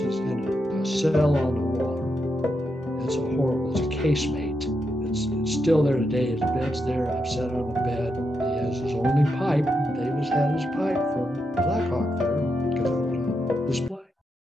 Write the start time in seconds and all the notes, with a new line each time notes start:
Already playing: C3 G3 E4 G4 A4 C5
0.05 G4
0.26 E4
0.46 G4
0.70 G3
0.93 G4
1.14 F2 D5
1.38 G4
1.59 C4
1.80 G4 C5
2.01 C3
2.23 G4
2.44 C3 B4
2.66 G4
2.86 C4
3.08 G4 A4
3.31 C3
3.51 G4
3.75 D2 F#4
3.98 F#4
4.21 D4
4.43 F#4
4.66 A2
4.87 F#4
5.10 A2
5.31 F#4
5.53 D4
5.77 F#4
5.98 A2
6.21 F#4
6.41 E2 F#5
6.64 G4
6.88 B3
7.09 G4 E5
7.31 B2
7.55 G4
7.75 B2 F#5
7.97 G4
8.18 B3
8.40 G4 E5
8.62 B2
8.83 G4
9.04 C3 G5
9.26 E4
9.47 D4
9.67 E4 F#5
9.89 C4
10.11 E4
10.31 C4 G5
10.53 E4
10.74 D4
10.95 E4 D5
11.17 C4
11.38 E4
11.57 F2 F5
11.78 F4
12.00 A3
12.20 F4 D5
12.41 C3
12.64 F4
12.85 C3 C5
13.09 F4
13.27 A3
13.50 F4 B4
13.72 C3